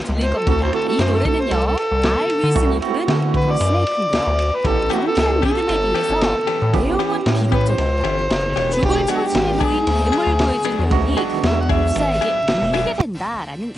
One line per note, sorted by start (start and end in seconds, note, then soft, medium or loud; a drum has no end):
0.09 0.33 C#2 medium
0.21 0.39 C5 medium
0.21 ride medium
0.37 0.47 A4 medium
0.47 0.71 D2 loud
0.47 0.68 A3 medium
0.47 0.68 C4 medium
0.47 0.68 E4 medium
0.47 0.69 F#4 medium
0.47 0.61 A4 medium
0.47 kick loud
0.47 ride medium
0.63 0.73 C5 medium
0.73 1.56 A3 medium
0.73 1.56 C4 medium
0.73 1.57 E4 medium
0.73 1.57 F#4 medium
0.73 0.87 A4 medium
0.73 ride medium
0.89 0.99 A4 medium
0.99 1.23 F#2 loud
0.99 1.16 C5 medium
0.99 snare loud
0.99 ride medium
1.15 1.25 A4 medium
1.25 1.43 A4 medium
1.25 kick medium
1.25 ride medium
1.41 1.55 C5 medium
1.51 1.75 C2 medium
1.51 1.66 A4 medium
1.51 ride medium
1.67 1.77 A4 medium
1.77 2.79 A4 medium
1.77 ride medium
1.92 2.16 C2 loud
2.03 snare loud
2.03 ride medium
2.30 ride medium
2.43 2.55 D3 medium
2.55 2.80 C2 loud
2.55 2.77 A3 medium
2.55 2.77 C4 medium
2.55 2.77 E4 medium
2.55 2.77 F#4 medium
2.55 kick loud
2.55 ride medium
2.81 3.65 A3 medium
2.81 3.65 C4 medium
2.81 3.65 E4 medium
2.81 3.65 F#4 loud
2.81 ride medium
3.08 3.57 D3 medium
3.08 snare loud
3.08 ride medium
3.34 3.52 B4 medium
3.34 kick medium
3.34 ride medium
3.51 4.57 D5 medium
3.60 3.85 F#2 medium
3.60 ride medium
3.87 ride medium
4.13 4.20 D2 soft
4.13 snare loud
4.13 ride medium
4.27 4.51 D2 medium
4.39 ride medium
4.55 4.69 B4 medium
4.64 4.89 A1 loud
4.64 4.86 B3 medium
4.64 4.86 C#4 medium
4.64 4.86 E4 medium
4.64 4.86 G4 medium
4.64 4.92 A4 loud
4.64 kick loud
4.64 ride medium
4.90 5.08 E3 medium
4.90 5.74 B3 medium
4.90 5.08 B3 medium
4.90 5.07 C#4 medium
4.90 5.74 C#4 medium
4.90 5.74 E4 medium
4.90 5.05 F#4 medium
4.90 5.07 G4 medium
4.90 5.74 G4 medium
4.90 ride medium
5.07 5.43 A4 medium
5.17 5.41 C#2 loud
5.17 snare loud
5.17 ride medium
5.42 5.60 E3 medium
5.42 5.60 B3 medium
5.42 5.60 C#4 medium
5.42 5.59 G4 medium
5.42 6.97 A4 loud
5.42 kick medium
5.42 ride medium
5.69 5.93 G1 loud
5.69 ride medium
5.95 6.12 E3 soft
5.95 6.12 B3 medium
5.95 6.12 C#4 medium
5.95 6.12 G4 medium
5.95 ride medium
6.09 6.34 G1 medium
6.21 snare loud
6.21 ride medium
6.47 6.65 E3 medium
6.47 6.65 B3 medium
6.47 6.64 C#4 medium
6.47 6.64 G4 medium
6.47 ride medium
6.62 6.73 A2 medium
6.73 6.98 G1 loud
6.73 6.95 B3 medium
6.73 6.95 C#4 medium
6.73 6.95 E4 medium
6.73 6.95 G4 loud
6.73 kick loud
6.73 ride medium
6.99 7.17 E3 medium
6.99 7.82 B3 medium
6.99 7.17 B3 medium
6.99 7.83 C#4 medium
6.99 7.16 C#4 medium
6.99 7.83 E4 medium
6.99 7.16 G4 medium
6.99 7.83 G4 medium
6.99 ride medium
7.26 7.75 A2 medium
7.26 snare loud
7.26 ride medium
7.52 7.69 E3 medium
7.52 7.69 B3 medium
7.52 7.69 C#4 medium
7.52 7.69 G4 medium
7.52 7.67 B4 medium
7.52 kick medium
7.52 ride medium
7.69 8.75 C5 medium
7.78 8.03 C#2 medium
7.78 ride medium
8.04 8.28 G1 medium
8.04 8.22 E3 medium
8.04 8.21 B3 medium
8.04 8.21 C#4 medium
8.04 8.21 G4 medium
8.04 ride medium
8.30 8.54 F#1 medium
8.30 snare loud
8.30 ride medium
8.56 8.80 E1 medium
8.56 8.74 E3 medium
8.56 8.74 B3 medium
8.56 8.73 C#4 medium
8.56 8.73 G4 medium
8.56 ride medium
8.73 8.83 B4 medium
8.82 9.07 E1 loud
8.82 9.03 G#3 medium
8.82 9.04 B3 medium
8.82 9.04 D4 medium
8.82 9.04 F#4 medium
8.82 9.09 G4 loud
8.82 kick loud
8.82 ride medium
9.08 9.26 F#3 medium
9.08 9.92 G#3 medium
9.08 9.92 B3 medium
9.08 9.26 B3 medium
9.08 9.26 D4 medium
9.08 9.92 D4 medium
9.08 9.27 F#4 medium
9.08 9.25 G#4 medium
9.08 9.92 F#5 medium
9.08 ride medium
9.26 9.65 G4 medium
9.35 9.59 G#1 loud
9.35 snare loud
9.35 ride medium
9.60 9.78 F#3 medium
9.60 9.78 B3 medium
9.60 9.78 D4 medium
9.60 9.77 G#4 medium
9.60 11.15 G#4 medium
9.60 kick medium
9.60 ride medium
9.87 10.11 D2 loud
9.87 ride medium
10.12 10.30 F#3 medium
10.12 10.30 B3 medium
10.12 10.30 D4 medium
10.12 10.29 G#4 medium
10.12 ride medium
10.27 10.51 D2 loud
10.39 snare loud
10.39 ride medium
10.65 10.83 F#3 medium
10.65 10.82 B3 medium
10.65 10.82 D4 medium
10.65 10.82 G#4 medium
10.65 ride medium
10.79 10.90 E2 medium
10.90 11.16 D2 medium
10.90 11.12 G#3 medium
10.90 11.13 B3 medium
10.90 11.13 D4 medium
10.90 11.13 F#4 loud
10.90 kick loud
10.90 ride medium
11.16 11.35 F#3 medium
11.16 12.00 G#3 medium
11.16 12.00 B3 medium
11.16 11.34 B3 medium
11.16 12.01 D4 medium
11.16 11.34 D4 medium
11.16 12.01 F#4 medium
11.16 11.34 G#4 medium
11.16 ride medium
11.43 11.92 E2 medium
11.43 11.58 E5 medium
11.43 snare loud
11.43 ride medium
11.61 11.74 F#5 medium
11.69 11.87 F#3 medium
11.69 11.87 B3 medium
11.69 11.87 D4 medium
11.69 11.86 G#4 medium
11.69 11.97 E5 medium
11.69 kick medium
11.69 ride medium
11.95 12.20 G#1 medium
11.95 12.99 E5 loud
11.95 ride medium
12.21 12.39 F#3 medium
12.21 12.39 B3 medium
12.21 12.38 D4 medium
12.21 12.38 G#4 medium
12.21 ride medium
12.48 12.55 E1 soft
12.48 snare loud
12.48 ride medium
12.62 12.86 E1 medium
12.74 12.91 F#3 medium
12.74 12.91 B3 medium
12.74 12.91 D4 medium
12.74 12.90 G#4 medium
12.74 ride medium